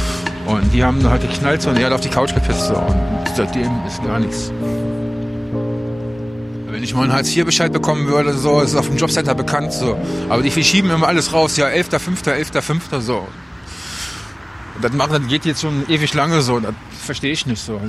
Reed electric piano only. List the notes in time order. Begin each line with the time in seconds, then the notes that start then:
Already playing: F3 C4 G4 G#4 D#5
1.02 F3 C4 G4 G#4 D#5
1.63 F3 C4 G4 G#4 D#5
2.15 F5
2.51 F3 C4 G#4 D5 D#5 G5
2.60 D#5
2.75 F5
3.13 G5
3.30 G#5
3.65 A#5
4.02 A#2 A#3 D4 G#4 C5
4.60 A#2 A#3 D4 G#4 D5
5.52 A#2 A#3 D4 G#4 C5
7.01 D#3 A#3 D4 F4 G4
7.62 D#3 A#3 D4 F4 G#4
7.71 A#4
8.50 D#3 A#3 D4 F4 G#4
8.59 A#4
9.26 D#5 G5
9.50 D5 F5
9.66 C5 D#5
9.87 A#4 D5
9.97 F3 C4
10.03 D#4 G4
10.09 G#4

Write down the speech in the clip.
Und die haben halt geknallt so und er hat auf die Couch gepisst so. Und seitdem ist gar nichts. Wenn ich mal einen Hartz-IV-Bescheid bekommen würde, so, ist auf dem Jobcenter bekannt, so. Aber die verschieben immer alles raus, ja, 11.05., 11.05., so. Und das, machen, das geht jetzt schon ewig lange so, das verstehe ich nicht so.